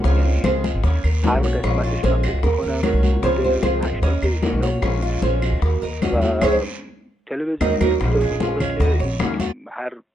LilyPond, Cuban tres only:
\new Staff \with { instrumentName = "Cuban tres" } { \time 4/4 \key ees \dorian \tempo 4 = 151 des'4 aes'4 des'8 bes'4 des''8~ | des''8 f'8 des'8 ges'4 bes'8 des''4 | des'4 aes'4 des'8 bes'4 des''8~ | des''8 f'8 des'8 ges'4 bes'8 des''4 |
<aes' c'' des''>8 r2 r8 <ees' ges' bes'>8 <ees' ges' bes'>8 | r8 aes'4 des'8 ges'8 des''4 f'8 | }